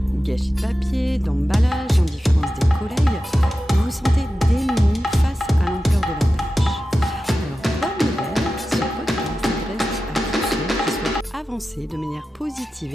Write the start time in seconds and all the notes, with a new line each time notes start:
Already playing: C2
1.54 kick, closed hi-hat
1.72 low woodblock
1.90 kick, closed hi-hat
2.08 closed hi-hat
2.25 kick, closed hi-hat
2.43 low woodblock
2.61 kick, closed hi-hat
2.71 low woodblock
2.97 kick, closed hi-hat
3.07 low woodblock
3.33 kick, closed hi-hat
3.43 low woodblock
3.51 closed hi-hat
3.69 kick, closed hi-hat, low woodblock
4.05 kick, closed hi-hat, low woodblock
4.41 kick, closed hi-hat, low woodblock
4.69 low woodblock
4.77 kick, closed hi-hat
4.95 closed hi-hat
5.05 low woodblock
5.13 kick, closed hi-hat
5.41 low woodblock
5.49 kick, closed hi-hat
5.67 low woodblock
5.85 kick, closed hi-hat
6.03 low woodblock
6.21 kick, closed hi-hat
6.39 closed hi-hat, low woodblock
6.57 kick, closed hi-hat
6.66 low woodblock
6.93 kick, closed hi-hat
7.02 low woodblock
7.29 kick, snare, closed hi-hat
7.65 kick, snare, closed hi-hat
7.83 closed hi-hat, low woodblock
8.00 kick, snare, closed hi-hat
8.18 low woodblock
8.36 kick, snare, closed hi-hat
8.46 low woodblock
8.72 kick, snare, closed hi-hat
8.82 low woodblock
9.08 kick, snare, closed hi-hat
9.18 low woodblock
9.26 closed hi-hat
9.44 kick, snare, closed hi-hat, low woodblock
9.80 kick, snare, closed hi-hat, low woodblock
10.16 kick, snare, closed hi-hat, low woodblock
10.34 snare
10.44 low woodblock
10.52 kick, snare, closed hi-hat
10.70 snare, closed hi-hat
10.79 low woodblock
10.88 kick, snare, closed hi-hat
11.06 snare
11.15 low woodblock